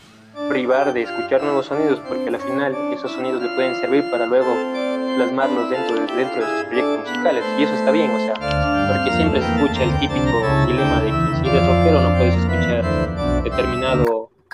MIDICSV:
0, 0, Header, 1, 2, 480
1, 0, Start_track
1, 0, Tempo, 677201
1, 252, Time_signature, 6, 3, 24, 8
1, 3126, Tempo, 667408
1, 6966, Tempo, 684151
1, 9982, End_track
2, 0, Start_track
2, 0, Title_t, "Pipe organ"
2, 0, Program_c, 0, 19
2, 253, Note_on_c, 0, 62, 67
2, 404, Note_off_c, 0, 62, 0
2, 497, Note_on_c, 0, 67, 69
2, 647, Note_off_c, 0, 67, 0
2, 740, Note_on_c, 0, 65, 64
2, 888, Note_off_c, 0, 65, 0
2, 978, Note_on_c, 0, 64, 68
2, 1126, Note_off_c, 0, 64, 0
2, 1219, Note_on_c, 0, 62, 71
2, 1366, Note_off_c, 0, 62, 0
2, 1454, Note_on_c, 0, 60, 69
2, 1603, Note_off_c, 0, 60, 0
2, 1693, Note_on_c, 0, 61, 74
2, 1842, Note_off_c, 0, 61, 0
2, 1932, Note_on_c, 0, 62, 69
2, 2080, Note_off_c, 0, 62, 0
2, 2164, Note_on_c, 0, 64, 76
2, 2270, Note_off_c, 0, 64, 0
2, 2286, Note_on_c, 0, 64, 69
2, 2391, Note_off_c, 0, 64, 0
2, 2403, Note_on_c, 0, 65, 78
2, 3022, Note_off_c, 0, 65, 0
2, 3124, Note_on_c, 0, 60, 63
2, 3125, Note_on_c, 0, 69, 76
2, 3275, Note_off_c, 0, 69, 0
2, 3364, Note_on_c, 0, 74, 77
2, 3514, Note_off_c, 0, 74, 0
2, 3605, Note_on_c, 0, 72, 75
2, 3745, Note_off_c, 0, 60, 0
2, 3754, Note_off_c, 0, 72, 0
2, 3840, Note_on_c, 0, 62, 69
2, 3842, Note_on_c, 0, 71, 82
2, 3946, Note_off_c, 0, 62, 0
2, 3960, Note_on_c, 0, 64, 59
2, 3992, Note_off_c, 0, 71, 0
2, 4066, Note_off_c, 0, 64, 0
2, 4075, Note_on_c, 0, 65, 69
2, 4078, Note_on_c, 0, 69, 74
2, 4183, Note_off_c, 0, 65, 0
2, 4194, Note_on_c, 0, 62, 63
2, 4229, Note_off_c, 0, 69, 0
2, 4302, Note_off_c, 0, 62, 0
2, 4315, Note_on_c, 0, 64, 62
2, 4317, Note_on_c, 0, 67, 78
2, 4422, Note_off_c, 0, 64, 0
2, 4436, Note_on_c, 0, 65, 65
2, 4467, Note_off_c, 0, 67, 0
2, 4542, Note_off_c, 0, 65, 0
2, 4559, Note_on_c, 0, 64, 74
2, 4559, Note_on_c, 0, 68, 83
2, 4709, Note_off_c, 0, 64, 0
2, 4709, Note_off_c, 0, 68, 0
2, 4797, Note_on_c, 0, 62, 71
2, 4798, Note_on_c, 0, 69, 82
2, 4948, Note_off_c, 0, 62, 0
2, 4949, Note_off_c, 0, 69, 0
2, 5032, Note_on_c, 0, 71, 78
2, 5035, Note_on_c, 0, 59, 65
2, 5141, Note_off_c, 0, 71, 0
2, 5160, Note_on_c, 0, 71, 81
2, 5187, Note_off_c, 0, 59, 0
2, 5265, Note_off_c, 0, 71, 0
2, 5275, Note_on_c, 0, 72, 79
2, 5276, Note_on_c, 0, 57, 70
2, 5900, Note_off_c, 0, 57, 0
2, 5900, Note_off_c, 0, 72, 0
2, 6002, Note_on_c, 0, 38, 87
2, 6002, Note_on_c, 0, 62, 72
2, 6002, Note_on_c, 0, 77, 72
2, 6003, Note_on_c, 0, 50, 92
2, 6152, Note_off_c, 0, 38, 0
2, 6153, Note_off_c, 0, 50, 0
2, 6238, Note_on_c, 0, 55, 90
2, 6239, Note_on_c, 0, 43, 89
2, 6313, Note_off_c, 0, 62, 0
2, 6359, Note_on_c, 0, 60, 75
2, 6389, Note_off_c, 0, 43, 0
2, 6389, Note_off_c, 0, 55, 0
2, 6464, Note_off_c, 0, 60, 0
2, 6478, Note_on_c, 0, 41, 88
2, 6478, Note_on_c, 0, 53, 86
2, 6479, Note_on_c, 0, 58, 71
2, 6584, Note_off_c, 0, 58, 0
2, 6601, Note_on_c, 0, 57, 65
2, 6622, Note_off_c, 0, 77, 0
2, 6628, Note_off_c, 0, 41, 0
2, 6628, Note_off_c, 0, 53, 0
2, 6705, Note_off_c, 0, 57, 0
2, 6715, Note_on_c, 0, 58, 69
2, 6716, Note_on_c, 0, 40, 91
2, 6716, Note_on_c, 0, 52, 89
2, 6717, Note_on_c, 0, 79, 73
2, 6823, Note_off_c, 0, 79, 0
2, 6837, Note_on_c, 0, 81, 63
2, 6868, Note_off_c, 0, 40, 0
2, 6868, Note_off_c, 0, 52, 0
2, 6868, Note_off_c, 0, 58, 0
2, 6944, Note_off_c, 0, 81, 0
2, 6962, Note_on_c, 0, 50, 86
2, 6962, Note_on_c, 0, 60, 71
2, 6962, Note_on_c, 0, 82, 78
2, 6964, Note_on_c, 0, 38, 83
2, 7066, Note_off_c, 0, 82, 0
2, 7085, Note_on_c, 0, 79, 66
2, 7111, Note_off_c, 0, 50, 0
2, 7111, Note_off_c, 0, 60, 0
2, 7112, Note_off_c, 0, 38, 0
2, 7187, Note_off_c, 0, 79, 0
2, 7204, Note_on_c, 0, 36, 79
2, 7204, Note_on_c, 0, 62, 64
2, 7204, Note_on_c, 0, 81, 70
2, 7205, Note_on_c, 0, 48, 82
2, 7307, Note_off_c, 0, 81, 0
2, 7326, Note_on_c, 0, 82, 65
2, 7352, Note_off_c, 0, 36, 0
2, 7352, Note_off_c, 0, 62, 0
2, 7353, Note_off_c, 0, 48, 0
2, 7427, Note_off_c, 0, 82, 0
2, 7437, Note_on_c, 0, 37, 89
2, 7438, Note_on_c, 0, 49, 93
2, 7439, Note_on_c, 0, 81, 78
2, 7440, Note_on_c, 0, 64, 76
2, 7587, Note_off_c, 0, 37, 0
2, 7588, Note_off_c, 0, 49, 0
2, 7588, Note_off_c, 0, 81, 0
2, 7678, Note_on_c, 0, 38, 80
2, 7679, Note_on_c, 0, 50, 80
2, 7679, Note_on_c, 0, 79, 66
2, 7827, Note_off_c, 0, 38, 0
2, 7828, Note_off_c, 0, 50, 0
2, 7828, Note_off_c, 0, 79, 0
2, 7920, Note_on_c, 0, 76, 66
2, 7921, Note_on_c, 0, 52, 88
2, 7922, Note_on_c, 0, 40, 83
2, 8022, Note_off_c, 0, 52, 0
2, 8024, Note_off_c, 0, 40, 0
2, 8036, Note_on_c, 0, 52, 74
2, 8038, Note_on_c, 0, 40, 76
2, 8058, Note_off_c, 0, 64, 0
2, 8069, Note_off_c, 0, 76, 0
2, 8141, Note_off_c, 0, 52, 0
2, 8142, Note_off_c, 0, 40, 0
2, 8155, Note_on_c, 0, 41, 78
2, 8155, Note_on_c, 0, 53, 85
2, 8155, Note_on_c, 0, 65, 75
2, 8156, Note_on_c, 0, 74, 65
2, 8469, Note_off_c, 0, 65, 0
2, 8523, Note_on_c, 0, 62, 60
2, 8627, Note_off_c, 0, 62, 0
2, 8645, Note_on_c, 0, 60, 66
2, 8749, Note_off_c, 0, 60, 0
2, 8766, Note_on_c, 0, 58, 62
2, 8781, Note_off_c, 0, 41, 0
2, 8781, Note_off_c, 0, 53, 0
2, 8782, Note_off_c, 0, 74, 0
2, 8869, Note_off_c, 0, 58, 0
2, 8886, Note_on_c, 0, 52, 63
2, 8886, Note_on_c, 0, 71, 63
2, 8888, Note_on_c, 0, 40, 63
2, 8888, Note_on_c, 0, 59, 69
2, 9035, Note_off_c, 0, 52, 0
2, 9035, Note_off_c, 0, 71, 0
2, 9036, Note_off_c, 0, 40, 0
2, 9036, Note_off_c, 0, 59, 0
2, 9127, Note_on_c, 0, 50, 62
2, 9127, Note_on_c, 0, 64, 67
2, 9127, Note_on_c, 0, 72, 61
2, 9128, Note_on_c, 0, 38, 63
2, 9275, Note_off_c, 0, 50, 0
2, 9275, Note_off_c, 0, 64, 0
2, 9275, Note_off_c, 0, 72, 0
2, 9276, Note_off_c, 0, 38, 0
2, 9364, Note_on_c, 0, 74, 61
2, 9366, Note_on_c, 0, 35, 58
2, 9366, Note_on_c, 0, 62, 69
2, 9368, Note_on_c, 0, 47, 61
2, 9513, Note_off_c, 0, 74, 0
2, 9515, Note_off_c, 0, 35, 0
2, 9515, Note_off_c, 0, 62, 0
2, 9516, Note_off_c, 0, 47, 0
2, 9607, Note_on_c, 0, 36, 62
2, 9607, Note_on_c, 0, 60, 69
2, 9607, Note_on_c, 0, 76, 64
2, 9608, Note_on_c, 0, 48, 61
2, 9755, Note_off_c, 0, 60, 0
2, 9756, Note_off_c, 0, 36, 0
2, 9756, Note_off_c, 0, 48, 0
2, 9846, Note_on_c, 0, 50, 68
2, 9847, Note_on_c, 0, 58, 68
2, 9849, Note_on_c, 0, 38, 65
2, 9916, Note_off_c, 0, 76, 0
2, 9982, Note_off_c, 0, 38, 0
2, 9982, Note_off_c, 0, 50, 0
2, 9982, Note_off_c, 0, 58, 0
2, 9982, End_track
0, 0, End_of_file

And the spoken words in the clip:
privar de escuchar nuevos sonidos porque al final esos sonidos le pueden servir para luego plasmarlos dentro de, dentro de sus proyectos musicales. Y eso está bien, o sea, porque siempre se escucha el típico dilema de que si eres rockero no puedes escuchar determinado